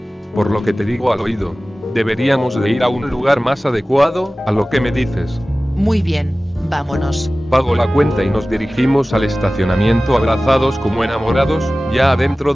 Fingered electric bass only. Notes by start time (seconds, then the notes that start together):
4.75 A#1
5.48 C#2
5.85 F2
6.94 D#2
7.67 F2
8.02 G#1
9.13 G#1
9.85 C2
10.21 D#2
11.30 D#2
12.02 F2